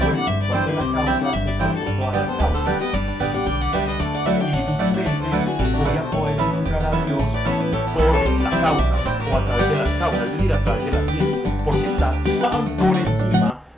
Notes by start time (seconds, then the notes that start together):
Already playing: C3
0.00 E3 G3 C4 D4 E4 C5 D5 E5 G5
0.15 D4 E4 D5 F#5
0.27 G1 G2 C5 E5
0.41 B4 D5
0.52 E3 G3 C4 D4 E4 G4 C5 D5 G5
0.67 D4 E4 G4 B4
0.80 C2 C3 G4 C5
0.94 B4 D5
1.06 E3 G3 C4 D4 E4 C5 D5 E5 G5
1.20 D4 E4 D5 F#5
1.33 G1 G2 C5 E5
1.48 B4 D5
1.59 E3 G3 C4 D4 E4 G4 C5 D5 G5
1.74 D4 E4 F#4 A4
1.87 G1 G2 G3
2.01 G4
2.13 D3 G3 B3 G4 D5 G5
2.28 B3 D4 G4 A4 C5
2.40 D2 D3 G4 B4
2.54 B3 A4 C5
2.65 D3 G3 B3 D4 G4 B4 D5 G5
2.80 B3 G4 B4 D#5
2.93 G1 G2 G3 B4 D5
3.08 D4
3.19 A1 D3 G3 B3 G4 D5 G5
3.33 B3 D4 G4 D5 F#5
3.46 B1 D3 G3 D5 G5
3.61 G4 D5 F#5
3.72 C2 D3 G3 B3 G4 B4 D5 E5 G5
3.87 D4 B4 D#5
3.99 D2 D3 A3 A4 D5
4.14 D4 D5 F#5
4.25 F#3 A3 D4 E4 F#4 A4 D5 E5 F#5
4.40 D4 E4 F#4 E5 G5
4.53 A1 A2 A3 D5 F#5
4.68 D4
4.79 F#3 A3 D4 E4 F#4 D5 F#5
4.93 D4 E4 F#4 C5 E5
5.06 D2 D3 A3 A4 D5
5.21 A4 C5
5.31 F#3 A3 D4 E4 F#4 B4 D5 F#5
5.46 D4 E4 F#4 G#4
5.59 A1 C3 G3 F#4 A4
5.65 A3
5.74 D4 F#4 A#4
5.85 B2 A3 D4 E4 F#4 B4 D5 F#5
6.00 D4 A4 C5
6.12 A1 A2 A3 A4 C#5
6.26 G4
6.38 E3 B3 C#4 E4 A4 E5 B5
6.53 E4
6.66 E1 E2 G4
6.80 B3
6.92 E3 B3 C#4 E4 A4 E5 B5
7.07 C#4 E4 G4
7.19 A1 A2 A3
7.34 G4 B4 D5
7.45 E3 B3 C#4 E4 A4 C#5 E5 B5
7.60 E4 G4 B4
7.72 A1 E2 G4 A4 C#5
7.87 B3 E4, muted resonator guitar played with a steel bar stroke
7.98 B1 E3 B3 C#4 E4 A4 E5 B5
8.13 G4 A4 C#5
8.25 C2 C3 G3 G4 C5
8.39 G4 B4 D5
8.51 C2 E3 G3 C4 D4 E4 C5 D5 E5 G5
8.66 D4 E4 D5 F#5
8.79 B1 B2 G4 C5 E5
8.93 C4 B4 D5
9.05 A1 A2 C4 D4 E4 G4 C5 D5 G5
9.20 F#4 G4 A#4
9.32 G1 G2 G3 G4 B4
9.46 D4 B4 D5
9.57 D3 G3 B3 G4 D5 F#5 G5
9.73 D4 C5 E5
9.85 D2 D3 G3 B4 D5
10.00 G4
10.11 D3 G3 B3 G4 D5 G5
10.26 B3 D4 G4
10.39 G1 G2 G3
10.54 D5
10.65 D3 G3 B3 G4 B4
10.80 B3 G4
10.92 D2 D3 A4
11.08 G4
11.18 D3 G3 B3 G4 B4
11.33 B3 G4
11.45 G1 G2 D3
11.59 D4
11.71 D3 G3 B3 G4
11.86 G3 B3 G4
11.98 D2 D3 D4
12.13 G4
12.24 D3 G3 B3 G4
12.40 B3 G4 B4
12.51 D2 D3 A4
12.66 A3
12.78 F#3 A3 D4 E4 F#4
12.94 F#4
13.05 A1 A2 A4
13.19 D4
13.31 F#3 A3 E4 F#4 F#5
13.46 D4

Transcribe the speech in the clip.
bueno, ¿y cuál fue la causa que causó todas las causas? Y difícilmente voy a poder encontrar a Dios por las causas o a través de las causas, es decir, a través de la ciencia, porque está tan por encima